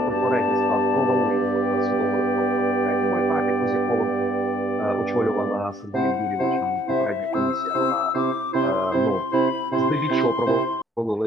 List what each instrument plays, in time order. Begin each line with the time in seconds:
Already playing: clarinet F#4, flute A5
0.10 bassoon G2, french horn B3, clarinet G4, oboe D5, flute A5
1.61 flute G5
5.94 bassoon C3, french horn C4, clarinet E4, oboe C5, flute F#5
6.40 bassoon C3, french horn C4, clarinet E4, oboe C5
6.87 bassoon C3, french horn C4, clarinet E4, oboe C5, flute E5
7.31 bassoon C3, french horn C4, clarinet E4, oboe C5, flute E6
7.74 bassoon C3, french horn C4, clarinet E4, oboe C5
8.14 bassoon C3, french horn C4, clarinet E4, oboe C5, flute D6
8.53 bassoon C3, french horn C4, clarinet E4, oboe C5, flute C6
8.92 bassoon C3, french horn C4, clarinet E4, oboe C5
9.32 bassoon C3, french horn C4, clarinet E4, oboe C5, flute B5
9.72 bassoon C3, french horn C4, clarinet E4, oboe C5, flute C6
10.08 bassoon C3, french horn C4, clarinet E4, oboe C5
10.47 bassoon C3, french horn C4, clarinet E4, oboe C5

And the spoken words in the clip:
попередній склад провалив е, судову реформу на попередньому етапі, з якого очолювана Сергієм Юрійовичем попередня комісія. Вона ну здебільшого провалила